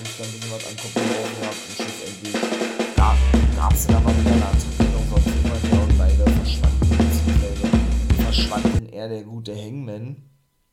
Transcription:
<<
  \new Staff \with { instrumentName = "808-style bass" } { \clef bass \time 4/4 \key c \minor \tempo 4 = 164 r1 | r1 | c,2~ c,8 ees,4. | r4 g,,4 c,8 ees,4 ees,8 |
c,2~ c,8 ees,4. | r4 bes,,4 bes,,4 r8. des,16 | }
  \new DrumStaff \with { instrumentName = "Drums" } \drummode { \time 4/4 hho8 hho8 hho8 hho16 hh16 hho8 <hho sn>32 <hho sn>32 <hho sn>32 <hho sn>32 hho16 sn16 hho16 sn16 | hho8 hho16 sn16 hho8 hho8 hho16 sn16 <hho sn>16 <hho sn>16 <hho sn>16 sn16 <hho sn>8 | <cymc hho bd>8 hho8 <hho sn>16 bd16 hho16 hh16 <hho bd>8 <hho sn>16 bd16 <hho sn>16 sn16 <hho sn>32 <hho sn>32 <hho sn>16 | hho16 <hho bd>8 hho16 <hho sn>8 hho8 <hho bd>16 sn16 hho16 sn16 hho16 sn16 <hho sn>16 hh16 |
<hho bd>8 hho8 <hho sn>16 bd16 hho16 hh16 <hho bd>8 hho16 sn16 <hho sn>16 sn16 hho16 sn16 | <hho bd>8 hho16 sn16 <hho sn>8 hho8 <hho bd>16 sn16 hho16 sn16 hho16 sn16 <hho sn>16 hh16 | }
>>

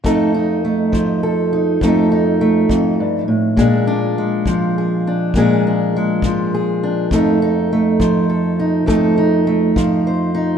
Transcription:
<<
  \new Staff \with { instrumentName = "Steel-string acoustic guitar" } { \time 12/8 \key f \mixolydian \tempo 4. = 68 << { <a ees' a'>8 ees'8 a4 a'8 ees'8 <a ees' a'>8 ees'8 a2 | <aes d' aes'>8 d'8 aes4 aes'8 d'8 <aes d' aes'>8 d'8 aes4 aes'8 d'8 | <a ees' a'>8 ees'8 a4 a'8 ees'8 <a ees' a'>8 ees'8 a4 c''8 ees'8 | } \\ { f,4. f4. f,4. f,8 g,8 a,8 | bes,4. f4. bes,4. f4. | f,4. f4. f,4. f4. | } >> }
  \new DrumStaff \with { instrumentName = "Drums" } \drummode { \time 12/8 bd4. bd4. bd4. bd4. | bd4. bd4. bd4. bd4. | bd4. bd4. bd4. bd4. | }
>>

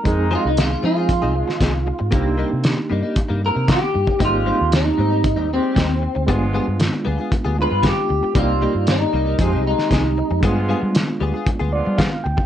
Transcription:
<<
  \new Staff \with { instrumentName = "Clean electric guitar" } { \time 4/4 \key c \minor \tempo 4 = 116 bes'8 f'16 ees'16 f'8 f'2~ f'8~ | f'8 r2 bes'8 g'4 | f'4 ees'4. c'4. | r2 r8 b'8 g'4 |
f'4 ees'4. ees'4. | r1 | }
  \new Staff \with { instrumentName = "Reed electric piano" } { \time 4/4 \key c \minor << { r1 | r1 | r1 | r1 |
r1 | r2 r8 d''8 f''8 g''8 | } \\ { <aes c' ees' aes'>1 | <bes d' ees' g'>1 | <bes c' ees' g'>1 | <aes b d' f'>2~ <aes b d' f'>8 <aes b d' f'>4. |
<bes ees' g' d''>2 <aes c' ees' g'>2 | <aes b d' f'>1 | } >> }
  \new Staff \with { instrumentName = "Clean electric guitar" } { \time 4/4 \key c \minor r8 <f c' ees' aes'>16 r8. <f c' ees' aes'>16 <c' ees' aes'>16 r16 <f c' ees' aes'>16 r8 <f c' ees' aes'>16 r8. | <c g bes ees'>16 r16 <c g bes ees'>16 r8. <c g bes ees'>16 <g bes ees'>16 r16 <c g bes ees'>16 r8 <c g bes ees'>16 r8. | <aes, g c' ees'>16 r16 <aes, g c' ees'>16 r8. <aes, g c' ees'>16 <g c' ees'>16 r16 <aes, g c' ees'>16 r8 <aes, g c' ees'>16 r8. | <g b f' aes'>16 r16 <g b f' aes'>16 r8. <g b f' aes'>16 <b f' aes'>16 r16 <g b f' aes'>16 r8 <g b f' aes'>16 r8. |
<c g bes ees'>16 r16 <c g bes ees'>16 r8. <c g bes ees'>16 <g bes ees'>16 <f c' ees' aes'>16 <f c' ees' aes'>16 r8 <f c' ees' aes'>16 r8. | <g b f' aes'>16 r16 <g b f' aes'>16 r8. <g b f' aes'>16 <b f' aes'>16 r16 <g b f' aes'>16 r8 <g b f' aes'>16 r8. | }
  \new Staff \with { instrumentName = "Horn section" } { \time 4/4 \key c \minor <ees aes ees'>4 r4. <f aes ees' f'>8. r8. | <c bes c'>4 r4. <bes c'>8. r8. | <g aes c' g'>4 r4. <g aes c' g'>8. r8. | <f aes b f'>4 r4. <f aes b f'>8. r8. |
<c bes c'>4 r4 <f aes ees' f'>8 <f aes ees' f'>8. r8. | <f aes b f'>4 r4. <f aes b f'>8. r8. | }
  \new Staff \with { instrumentName = "Fingered electric bass" } { \clef bass \time 4/4 \key c \minor f,8. c,8. f8. c,8 r16 c,8. aes,16 | c,8. c8 r16 g,16 r8 g,8 c8 r16 g,16 r16 | aes,,8. ees,8. aes,8. ees,8 r16 ees,8. d,16 | g,,8. g,8 r16 d,16 r8 d,8 g,8 r16 d,16 r16 |
c,8. g,8. c,8 f,16 c,8 r16 c,8. f,16 | g,8. g8 r16 d,16 r8 d,8 g8 r16 d,16 r16 | }
  \new DrumStaff \with { instrumentName = "Drums" } \drummode { \time 4/4 <hh bd>4 <hh sn>4 <hh bd>8. sn16 <hh bd sn>4 | <hh bd>4 <hh sn>4 <hh bd>4 <hh bd sn>8. bd16 | <hh bd>4 <hh sn>4 <hh bd>4 <hh bd sn>4 | <hh bd>4 <hh sn>4 <hh bd>4 <hh bd sn>4 |
<hh bd>4 <hh sn>4 <hh bd>8. sn16 <hh bd sn>4 | <hh bd>4 <hh sn>4 <hh bd>4 <hh bd sn>8. bd16 | }
>>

